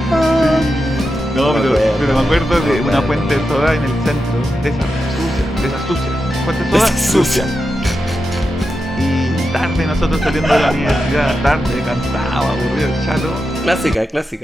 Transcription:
Already playing: C2 C3 E3 G3 A#3 C4 E4 G4 C5 A#5
0.21 C3 G3 A#3 C4 E4 G5, closed hi-hat
0.25 C4
0.43 closed hi-hat
0.61 C2 A#3, closed hi-hat
0.98 C3 E3 G3 C4 E5, snare, closed hi-hat, tambourine
1.19 closed hi-hat
1.37 G3 A#3 C4, closed hi-hat
1.74 A#1 A#2 D3 F3 A#3 D4 F4 A#4 D5 A#5, kick, closed hi-hat
1.78 A#3
2.14 A#3, closed hi-hat
2.34 kick, closed hi-hat
2.50 A#2 F3 A#3 D4, kick, snare, closed hi-hat, tambourine
2.72 closed hi-hat
2.89 A#1 F3 A#3, closed hi-hat
3.27 A#2 D3 F3 A#3 D4, closed hi-hat
3.49 closed hi-hat
3.67 A#1 A#3, kick, closed hi-hat
3.87 closed hi-hat
4.04 A#1 A#2 F3 A#3, snare, closed hi-hat, tambourine
4.25 closed hi-hat
4.41 C2 F3 A#3, closed hi-hat
4.63 closed hi-hat
4.79 C2 C3 E3 G3 A#3 C4 E4 C5 G5, kick, crash
5.01 snare, closed hi-hat
5.18 A#3, closed hi-hat
5.39 kick, closed hi-hat
5.55 C3 G3 C4 E5, kick, snare, closed hi-hat, tambourine
5.78 closed hi-hat
5.93 C2 E3 G3 C4, closed hi-hat
6.30 C3 G3 A#3 C4 E4 A5, closed hi-hat
6.53 closed hi-hat
6.71 C2 A#3, closed hi-hat
7.07 C3 E3 G3 C4 G5, snare, closed hi-hat, tambourine
7.29 closed hi-hat
7.46 G3 A#3 C4, closed hi-hat
7.62 F5
7.83 F2 C3 F3 A3 C4 F4 A4 F5, kick, closed hi-hat
8.24 closed hi-hat
8.42 kick, closed hi-hat
8.59 F2 C3 F3 A3, kick, snare, closed hi-hat, tambourine
8.63 A5
8.81 closed hi-hat
8.98 F2 C3 F3, closed hi-hat
9.36 F2 C3 F3 A3 C4 D6, closed hi-hat
9.40 F4
9.56 closed hi-hat
9.75 F2, kick, closed hi-hat
9.94 closed hi-hat
10.12 F2 C3 F3 C6, snare, closed hi-hat, tambourine
10.33 closed hi-hat
10.50 C3 E3 F3, closed hi-hat
10.70 closed hi-hat
10.88 C2 C3 E3 G3 A#3 C4 E4 A#4 C5 G5, kick, crash
11.10 closed hi-hat
11.27 A#3, closed hi-hat
11.47 kick, closed hi-hat
11.63 C3 G3 C4 E5, kick, snare, closed hi-hat, tambourine
11.84 closed hi-hat
12.02 C2 E3 G3 C4, closed hi-hat
12.39 C3 G3 A#3 C4 A5, closed hi-hat
12.44 E4
12.60 closed hi-hat
12.78 C2 A#3 G5, closed hi-hat
13.14 C3 E3 G3 C4 E5, snare, closed hi-hat, tambourine
13.36 closed hi-hat
13.53 G3 A#3 C4, closed hi-hat
13.91 A#2 D5

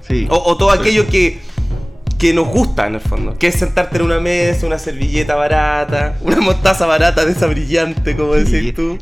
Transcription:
0.10 kick
0.23 mid tom
0.59 kick
0.97 mid tom
1.09 kick
1.58 kick
1.71 mid tom
2.07 kick
2.44 mid tom
2.56 kick
3.05 kick
3.18 mid tom
3.55 kick
3.92 mid tom
4.04 kick
4.41 mid tom
4.53 kick
5.02 kick
5.15 mid tom
5.51 kick
5.89 mid tom
6.00 kick
6.50 kick
6.62 mid tom
6.99 kick
7.36 mid tom
7.48 kick
7.97 kick
8.10 mid tom
8.46 kick

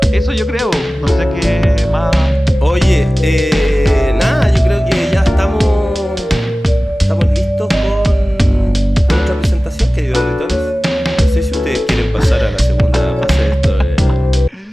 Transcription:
0.02 D2 B4, kick, closed hi-hat
0.37 closed hi-hat
0.59 A4, muted upright bass stroke, closed hi-hat
0.73 C#2, snare, closed hi-hat
1.07 C#3 E4 F#4 A4 C#5, kick, closed hi-hat
1.42 A1 D5, closed hi-hat
1.63 kick
1.78 closed hi-hat
1.91 D5
2.01 C#5
2.13 C#2, snare, closed hi-hat
2.47 C5, kick, closed hi-hat
2.81 C2 D4 E4 G4 D5, kick, closed hi-hat
3.17 B4, closed hi-hat
3.38 muted upright bass stroke, closed hi-hat
3.52 G1, snare, closed hi-hat
3.85 D4 E4 G4 A4 E5, kick, closed hi-hat
4.21 B1, closed hi-hat
4.42 kick
4.55 E5, kick, closed hi-hat
4.92 E2 D5, snare, closed hi-hat
5.13 kick
5.25 D#2 D4 F4 F#4 A#4 D5, kick, closed hi-hat
5.33 G4
5.60 C5, kick, closed hi-hat
5.96 closed hi-hat
6.17 A#4, muted upright bass stroke, closed hi-hat
6.31 A#2, snare, closed hi-hat
6.65 D5, kick, closed hi-hat
6.88 muted upright bass stroke
7.00 G2, closed hi-hat
7.21 kick
7.36 D5, closed hi-hat
7.70 G#1 D#5, snare, closed hi-hat
8.05 D5, kick, closed hi-hat
8.40 G1, kick, closed hi-hat
8.75 closed hi-hat
8.96 kick, closed hi-hat
9.09 D2 D4 F#4 A4 B4, snare, closed hi-hat
9.44 kick, closed hi-hat
9.79 B1, closed hi-hat
10.13 D4 F#4 A4 B4, closed hi-hat
10.36 muted upright bass stroke
10.50 D#2 C#5, closed hi-hat
10.84 C#5, snare, closed hi-hat
11.06 snare
11.19 D2 B4, kick, closed hi-hat
11.53 C#4 E4 F#4 A4, closed hi-hat
11.75 A4, muted upright bass stroke, closed hi-hat
11.89 A1, snare, closed hi-hat
12.23 C#5, kick, closed hi-hat
12.58 B1 D5, closed hi-hat
12.80 kick
12.92 C#4 E4 F#4 A4, closed hi-hat
13.16 C#5
13.29 C#2, snare, closed hi-hat
13.63 C5, kick, closed hi-hat
13.97 C2 D4 E4 G4 A#4, kick, closed hi-hat
14.06 C5
14.33 B4, closed hi-hat

